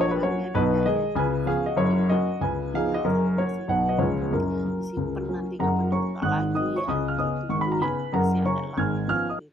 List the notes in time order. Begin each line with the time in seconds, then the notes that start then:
Already playing: A#1 A#2
0.01 C#5
0.11 B4
0.22 F#3 A#3 C#4 F#4 C#5
0.54 B1 B2 D#4 B4
0.85 D#3 G#3 D#4 G#4 D#5
1.15 C#2 C#3 B4 G#5
1.46 F3 B3 C#4 G#4 F5
1.66 F#4 D#5
1.76 F#1 F#2 F#4 C#5
2.09 F#3 A#3 C#4 F#4 D#5
2.41 C#2 C#3 B4 G#5
2.74 F3 B3 D#4 G#4 F5
2.94 F#4 D#5
3.04 F#1 F#2 C#4 A#4
3.38 F#3 A#3 C#4 F#4 C#5
3.68 B1 B2 F#3 B3 D#4 B4 F#5
3.89 F#4 D#5
3.98 C#2 C#3 F3 G#3 C#4 F4 C#5
4.21 B3 G#4
4.31 F#1 F#2 C#4 A#4
4.65 F#3 A#3 C#4
4.97 C#2 C#3
5.28 F#3 A#3 C#4
5.59 F#1 F#2 A#4 F#5 A#5
5.90 F#3 A#3 C#4 C#5 A#5 C#6
6.22 G#1 G#2 F#5 D#6 F#6
6.54 D#3 G#3 C4 D#5 D#6
6.76 C#5 C#6
6.87 C#2 C#3 D#5 D#6
7.08 F5 F6
7.18 C#3 B3 C#4 D#5 D#6
7.49 G#1 G#2 C#6
7.61 B5
7.72 A#5
7.81 C#3 B3 C#4 B4 G#5 B5
8.13 F#1 F#2 A#4 F#5 A#5
8.44 C#3 A#3 C#4 C#5 A#5 C#6
8.77 G#1 G#2 G#5 F6 G#6
9.08 F3 B3 C#4 F5 F6
9.29 D#5 D#6